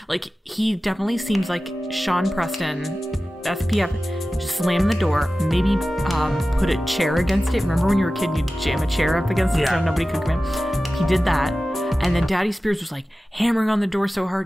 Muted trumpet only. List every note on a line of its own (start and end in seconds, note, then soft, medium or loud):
4.62 5.23 D5 loud
5.21 5.53 C5 loud
5.51 6.72 A#4 loud
6.71 7.30 G4 medium
9.37 9.99 F5 loud
9.97 10.20 D#5 loud
10.20 10.28 D#5 medium
10.27 11.46 D5 loud
11.45 11.75 C5 loud
11.74 12.29 D5 loud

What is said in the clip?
Like he definitely seems like Sean Preston, SPF, slam the door, maybe um, put a chair against it. Remember when you were a kid and you'd jam a chair up against it yeah. so nobody could come in? He did that. And then Daddy Spears was like hammering on the door so hard.